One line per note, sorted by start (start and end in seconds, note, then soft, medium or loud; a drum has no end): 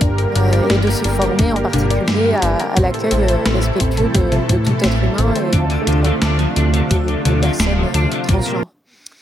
0.00 0.26 G1 loud
0.00 0.49 G2 medium
0.00 2.74 D3 medium
0.00 2.74 G3 medium
0.00 0.49 A#3 medium
0.00 2.74 A#3 medium
0.00 0.49 D4 medium
0.00 0.12 D4 medium
0.00 0.49 G4 medium
0.00 2.74 G4 medium
0.00 2.73 A#4 medium
0.00 0.49 A#4 medium
0.00 kick loud
0.00 closed hi-hat medium
0.18 0.29 A#4 medium
0.18 closed hi-hat soft
0.35 0.60 G1 medium
0.35 0.52 D4 medium
0.35 closed hi-hat medium
0.53 1.18 G2 medium
0.53 1.18 A#3 medium
0.53 1.18 D4 medium
0.53 1.18 G4 medium
0.53 1.18 A#4 medium
0.53 0.59 D5 medium
0.53 closed hi-hat medium
0.70 0.95 G1 medium
0.70 0.81 D4 medium
0.70 snare loud
0.70 closed hi-hat medium
0.87 1.03 G5 medium
0.87 closed hi-hat soft
1.04 1.29 G1 medium
1.04 1.15 D4 medium
1.04 closed hi-hat medium
1.22 1.69 G2 medium
1.22 1.69 A#3 medium
1.22 1.69 D4 medium
1.22 1.69 G4 medium
1.22 1.69 A#4 medium
1.22 1.38 A#4 medium
1.22 closed hi-hat medium
1.39 1.64 G1 medium
1.39 1.50 D4 medium
1.39 kick loud
1.39 closed hi-hat medium
1.56 1.67 A#4 medium
1.56 closed hi-hat soft
1.73 1.98 G1 medium
1.73 1.89 G2 medium
1.73 1.89 A#3 medium
1.73 1.89 D4 medium
1.73 1.89 G4 medium
1.73 1.89 A#4 medium
1.73 closed hi-hat medium
1.73 mid tom medium
1.90 1.97 D5 medium
1.90 closed hi-hat medium
2.08 2.33 G2 medium
2.08 2.19 D4 medium
2.08 snare loud
2.08 closed hi-hat medium
2.25 2.35 G2 medium
2.25 2.35 A#3 medium
2.25 2.35 D4 medium
2.25 2.35 G4 medium
2.25 2.35 A#4 medium
2.25 2.41 G5 medium
2.42 2.55 G1 medium
2.42 2.53 D4 medium
2.42 closed hi-hat medium
2.60 2.76 A#4 medium
2.60 closed hi-hat medium
2.77 2.89 A1 loud
2.77 3.25 A2 medium
2.77 5.50 C3 medium
2.77 5.50 E3 medium
2.77 8.25 A3 medium
2.77 3.25 C4 medium
2.77 2.88 C4 medium
2.77 3.25 E4 medium
2.77 5.50 E4 medium
2.77 3.25 A4 medium
2.77 5.50 A4 medium
2.77 3.25 C5 medium
2.77 kick loud
2.77 closed hi-hat medium
2.94 3.05 A4 medium
2.94 closed hi-hat soft
3.11 3.36 A1 medium
3.11 3.27 C4 medium
3.11 closed hi-hat medium
3.28 3.94 A2 medium
3.28 3.94 C4 medium
3.28 3.94 E4 medium
3.28 3.94 A4 medium
3.28 3.94 C5 medium
3.28 3.35 C5 medium
3.28 closed hi-hat soft
3.46 3.71 A1 medium
3.46 3.57 C4 medium
3.46 snare loud
3.46 closed hi-hat medium
3.63 3.79 E5 medium
3.63 closed hi-hat soft
3.80 4.05 A1 medium
3.80 3.91 C4 medium
3.80 kick medium
3.80 closed hi-hat medium
3.97 4.45 A2 medium
3.97 4.45 C4 medium
3.97 4.45 E4 medium
3.97 4.14 A4 medium
3.97 4.45 A4 medium
3.97 4.45 C5 medium
3.97 closed hi-hat medium
3.97 mid tom medium
4.15 4.40 A1 medium
4.15 4.26 C4 medium
4.15 kick loud
4.15 closed hi-hat medium
4.32 4.43 A4 medium
4.32 closed hi-hat soft
4.32 mid tom medium
4.49 4.74 A2 medium
4.49 4.60 C4 medium
4.49 kick medium
4.49 closed hi-hat medium
4.67 4.73 A4 medium
4.67 closed hi-hat medium
4.67 mid tom medium
4.84 5.09 A1 medium
4.84 4.95 C4 loud
4.84 snare loud
4.84 closed hi-hat medium
5.01 5.14 A2 medium
5.01 5.14 C4 medium
5.01 5.14 E4 medium
5.01 5.14 A4 medium
5.01 5.14 E5 medium
5.01 5.08 A5 medium
5.18 5.31 A1 loud
5.18 5.49 D3 medium
5.18 5.25 C4 medium
5.18 5.49 C4 medium
5.18 5.49 E4 medium
5.18 5.49 A4 medium
5.18 5.49 C5 medium
5.18 closed hi-hat medium
5.36 5.42 C4 medium
5.36 closed hi-hat soft
5.53 5.78 D2 loud
5.53 8.63 C3 medium
5.53 5.58 D3 medium
5.53 6.00 D3 medium
5.53 8.63 F3 medium
5.53 6.01 C4 medium
5.53 6.00 D4 medium
5.53 8.26 D4 medium
5.53 8.63 F4 medium
5.53 6.00 F4 medium
5.53 6.00 A4 medium
5.53 kick loud
5.53 closed hi-hat medium
5.70 5.83 D3 medium
5.70 closed hi-hat soft
5.87 6.12 D2 medium
5.87 6.00 D3 medium
5.87 closed hi-hat medium
6.04 6.13 D3 loud
6.04 6.69 D3 medium
6.04 6.69 C4 medium
6.04 6.70 D4 medium
6.04 6.70 F4 medium
6.04 6.69 A4 medium
6.04 closed hi-hat soft
6.22 6.47 D2 loud
6.22 6.35 D4 medium
6.22 snare loud
6.22 closed hi-hat medium
6.39 6.48 F3 medium
6.39 closed hi-hat soft
6.56 6.81 D2 medium
6.56 6.69 D4 medium
6.56 closed hi-hat medium
6.74 6.82 D3 loud
6.74 7.21 D3 medium
6.74 7.21 C4 medium
6.74 7.21 D4 medium
6.74 7.21 F4 medium
6.74 7.21 A4 medium
6.74 closed hi-hat soft
6.91 7.16 D2 medium
6.91 6.96 D3 medium
6.91 kick loud
6.91 closed hi-hat medium
7.08 7.21 D3 medium
7.08 closed hi-hat soft
7.25 7.50 D2 medium
7.25 7.38 D3 medium
7.25 7.40 D3 medium
7.25 7.40 C4 medium
7.25 7.40 D4 medium
7.25 7.40 F4 medium
7.25 7.40 A4 medium
7.25 closed hi-hat medium
7.25 mid tom medium
7.43 7.51 D3 loud
7.43 closed hi-hat soft
7.60 7.84 D1 medium
7.60 7.73 D4 medium
7.60 snare loud
7.60 closed hi-hat medium
7.77 7.86 D3 medium
7.77 7.86 F3 medium
7.77 7.86 C4 medium
7.77 7.86 D4 medium
7.77 7.86 F4 medium
7.77 7.86 A4 medium
7.94 8.07 D2 medium
7.94 8.07 D4 medium
7.94 closed hi-hat medium
8.11 8.20 D3 loud
8.11 closed hi-hat soft
8.29 8.41 A#1 medium
8.29 8.34 A#2 medium
8.29 8.63 A#2 medium
8.29 8.63 A#3 medium
8.29 8.63 C4 medium
8.29 8.63 F4 medium
8.29 8.63 A#4 medium
8.29 kick loud
8.29 closed hi-hat medium
8.46 8.59 A#2 medium
8.46 closed hi-hat soft